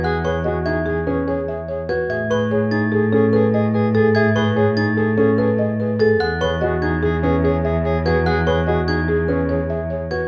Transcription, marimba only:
\new Staff \with { instrumentName = "Marimba" } { \time 5/4 \key e \major \tempo 4 = 146 fis''8 cis''8 dis''8 e''8 gis'8 b'8 cis''8 e''8 cis''8 b'8 | e''8 b'8 cis''8 r8 gis'8 a'8 b'8 dis''8 b'8 a'8 | e''8 b'8 cis''8 r8 gis'8 a'8 b'8 dis''8 b'8 a'8 | fis''8 cis''8 dis''8 r8 gis'8 b'8 cis''8 e''8 cis''8 b'8 |
fis''8 cis''8 dis''8 r8 gis'8 b'8 cis''8 e''8 cis''8 b'8 | }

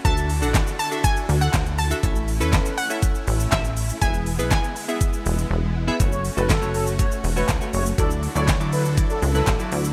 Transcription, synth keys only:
\new Staff \with { instrumentName = "Synth keys" } { \time 4/4 \key fis \minor \tempo 4 = 121 <d' fis' a' e''>8 r16 <d' fis' a' fis''>8. r16 <d' fis' a' e''>4~ <d' fis' a' e''>16 r8. <d' fis' a' e''>16 | <cis' e' a' e''>8 r16 <cis' e' a' b'>8. r16 <cis' e' a' e''>4~ <cis' e' a' e''>16 r4 | <b e' gis' e''>8 r16 <b e' gis' b'>8. r16 <b e' gis' e''>4~ <b e' gis' e''>16 r8. <b e' gis' e''>16 | <a fis' cis''>8 r16 <a fis' a'>16 r16 <a fis' cis''>8 r16 <a fis' cis''>8 r16 <a fis' cis''>16 r16 <a fis' cis''>8 r16 |
<fis e' d''>8 r16 <fis e' d''>16 r16 <fis e' d''>8 r16 <fis e' d''>8 r16 <fis e' b'>16 r16 <fis e' d''>8 r16 | }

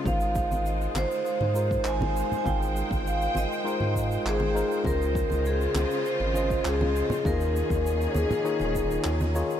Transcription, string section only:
\new Staff \with { instrumentName = "String section" } { \time 4/4 \key aes \major \tempo 4 = 100 << { f'1 | g''1 | <des f'>1 | <ees aes'>1 | } \\ { <aes c''>1~ | <aes c''>1~ | <aes c''>1 | <bes des'>1 | } >> }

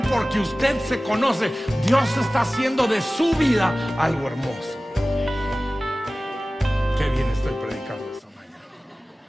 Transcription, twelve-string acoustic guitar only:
\new Staff \with { instrumentName = "Twelve-string acoustic guitar" } { \time 3/4 \key c \major \tempo 4 = 110 <g, e a c' e' g'>4 <a c' e' g'>8 <a c' e' g'>8 <a c' e' g'>8 <a c' e' g'>8 | <a c' f' g'>4 <a c' f' g'>4 <a c' f' g'>8 <c' f' g'>8 | <bes, d f bes d' bes'>4 <f bes d' bes'>4 <f bes d' bes'>8 <f bes d' bes'>8 | <g, e g b d' g'>4 <g b d' g'>4 <g b d' g'>8 <g b d' g'>8 |
<g, e a c' e' g'>4 <a c' e' g'>8 <a c' e' g'>8 <a c' e' g'>8 <a c' e' g'>8 | }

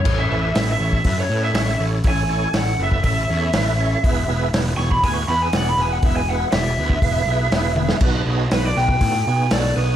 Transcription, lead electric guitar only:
\new Staff \with { instrumentName = "Lead electric guitar" } { \time 4/4 \key e \major \tempo 4 = 121 cis''16 e''4 e''4 cis''8 e''16 e''8 r8 | gis''4 fis''8 e''8 e''2~ | e''4 r8 cis'''16 b''16 gis''16 cis'''16 b''16 gis''16 fis''16 b''16 gis''16 fis''16 | e''16 gis''16 fis''8 e''2. |
r4 b'16 d''16 g''4. d''8 b'8 | }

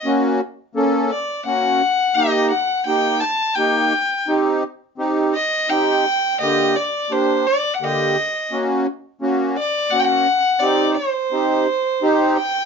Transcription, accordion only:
\new Staff \with { instrumentName = "Accordion" } { \time 3/4 \tempo 4 = 85 <ais cis' fis'>8 r8 <ais cis' a'>8 r8 <ais cis' fis'>8 r8 | <bes ees' g'>8 r8 <bes ees' g'>8 r8 <bes ees' g'>8 r8 | <c' ees' g'>8 r8 <c' ees' g'>8 r8 <c' ees' g'>8 r8 | <d bes g'>8 r8 <bes d' g'>8 r8 <d bes g'>8 r8 |
<ais cis' fis'>8 r8 <ais cis' fis'>8 r8 <ais cis' fis'>8 r8 | <c' ees' g'>8 r8 <c' ees' g'>8 r8 <c' ees' g'>8 r8 | }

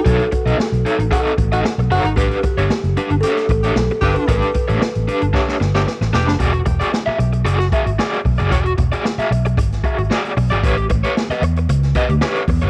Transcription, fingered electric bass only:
\new Staff \with { instrumentName = "Fingered electric bass" } { \clef bass \time 4/4 \key e \major \tempo 4 = 113 b,,16 r8 b,,16 r16 b,,16 r16 a,,16 r8 a,,8 r16 b,,16 fis,,16 gis,,16 | a,,16 r8 g,,16 r16 fis,,16 r16 g,,16 r8 a,,8 b,,16 r16 g,,16 r16 | a,,16 r8 a,,16 r16 a,,16 r16 g,,16 r8 g,,8 r16 a,,16 e,,16 fis,,16 | e,,8 e,,16 r8. b,,8 fis,,8 r16 gis,,16 r8 b,,16 fis,,16 |
e,,8 e,,16 r8. b,,8 gis,,8 r16 gis,,16 r8 b,,16 gis,,16 | a,,8 a,,16 r8. e,8 cis,8 r16 d,16 r8 e,16 g,,16 | }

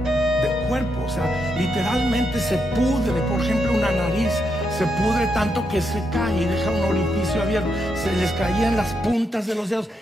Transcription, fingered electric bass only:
\new Staff \with { instrumentName = "Fingered electric bass" } { \clef bass \time 4/4 \key b \major \tempo 4 = 79 b,,8. b,,8. fis,,4 b,,8 fis,,8 ais,,8 | b,,8. b,,8. dis,4 b,,8 fis,8 dis,8 | e,,8. e,,8. b,,4 e,,8 b,,8 fis,,8 | }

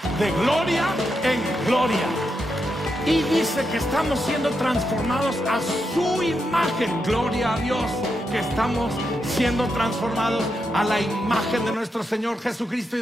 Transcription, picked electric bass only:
\new Staff \with { instrumentName = "Picked electric bass" } { \clef bass \time 5/4 \key fis \phrygian \tempo 4 = 128 fis,,8. fis,,16 r16 cis,8. cis,16 r16 e,,8. fis,,16 r16 e,,8. fis,,16 r16 | g,,8. g,,16 r16 d,8. d,16 r16 e,,8. g,,16 r16 e,,8. g,,16 r16 | fis,,8. fis,,16 r16 fis,8. fis,16 r16 a,,8. fis,,16 r16 a,,8. a,,16 r16 | g,,8. g,,16 r16 b,,8. b,,16 r16 cis,8. g,,16 r16 cis,8. cis,16 r16 |
fis,,8. fis,,16 r16 cis,8. cis,16 r16 e,,8. fis,,16 r16 e,,8. fis,,16 r16 | }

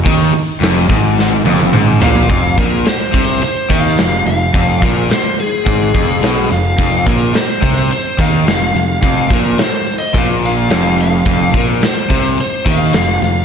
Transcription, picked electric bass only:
\new Staff \with { instrumentName = "Picked electric bass" } { \clef bass \time 4/4 \key f \minor \tempo 4 = 107 ees,8 r8 f,,8 aes,,4 f,,8 aes,,8 bes,,8 | f,,8 bes,,8 r8 c,8 r8 ees,8 f,,8 f,,8 | f,,8 bes,,8 r4 aes,,8 f,,8 b,,8 f,,8 | f,,8 bes,,8 r8 c,8 r8 ees,8 f,,8 f,,8 |
f,,8 bes,,8 r4 bes,,4 f,,4 | f,,8 bes,,8 r8 c,8 r8 ees,8 f,,8 f,,8 | }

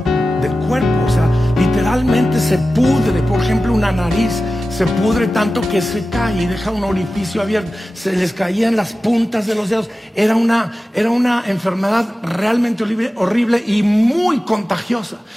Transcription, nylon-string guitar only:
\new Staff \with { instrumentName = "Nylon-string guitar" } { \time 4/4 \key ees \dorian \tempo 4 = 118 << { <aes des' ges'>4. <aes des' ges'>4. <aes des' ges'>8 r8 | <aes des' ges'>4 r8 <aes des' ges'>4 <aes des' ges'>4. | <g des' f'>4. <g des' f'>4. <g des' f'>8 r8 | <g des' f'>4 r8 <g des' f'>4 <g des' f'>4. |
<aes des' ges'>4 r8 <aes des' ges'>4. <aes des' ges'>8 r8 | <aes des' ges'>4 r8 <aes des' ges'>4 <aes des' ges'>4. | } \\ { ees2 bes,2 | ees2 bes,2 | bes,2 f2 | bes,2 f2 |
ees2 bes,2 | ees2 bes,2 | } >> }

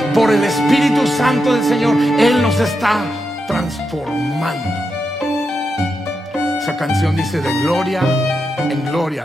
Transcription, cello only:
\new Staff \with { instrumentName = "Cello" } { \clef bass \time 4/4 \key g \minor \tempo 4 = 106 d4 d4 d4 d4 | g,4 r4 d,4 r4 | fis,4 r4 fis,4 r4 | g,4 r4 c4 d4 | }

